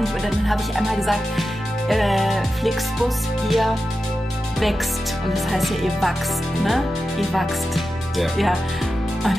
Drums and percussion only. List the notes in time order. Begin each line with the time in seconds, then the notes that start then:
0.06 closed hi-hat
0.19 closed hi-hat
0.32 kick, closed hi-hat
0.58 closed hi-hat
0.72 closed hi-hat
0.85 closed hi-hat
1.12 closed hi-hat
1.24 closed hi-hat
1.38 snare, closed hi-hat
1.65 closed hi-hat
1.78 closed hi-hat
1.91 kick, closed hi-hat
2.18 closed hi-hat
2.30 closed hi-hat
2.44 kick, closed hi-hat
2.71 closed hi-hat
2.84 closed hi-hat
2.97 kick, closed hi-hat
3.24 closed hi-hat
3.38 closed hi-hat
3.50 snare, closed hi-hat
3.77 closed hi-hat
3.90 closed hi-hat
4.03 closed hi-hat
4.30 closed hi-hat
4.44 closed hi-hat
4.56 kick, closed hi-hat
4.82 closed hi-hat
4.96 closed hi-hat
5.09 closed hi-hat
5.36 closed hi-hat
5.48 closed hi-hat
5.63 snare, closed hi-hat
5.90 closed hi-hat
6.02 closed hi-hat
6.16 closed hi-hat
6.42 closed hi-hat
6.55 closed hi-hat
6.69 kick, closed hi-hat
6.95 closed hi-hat
7.08 closed hi-hat
7.23 closed hi-hat
7.49 closed hi-hat
7.62 closed hi-hat
7.76 snare, closed hi-hat
8.01 closed hi-hat
8.15 closed hi-hat
8.28 closed hi-hat
8.55 closed hi-hat
8.68 closed hi-hat
8.81 kick, closed hi-hat
9.08 closed hi-hat
9.21 closed hi-hat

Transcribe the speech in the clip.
nicht. Und dann habe ich einmal gesagt, äh, Flixbus, ihr wächst und das heißt ja, ihr wachst, ne? Ihr wachst. Ja. Ja. Und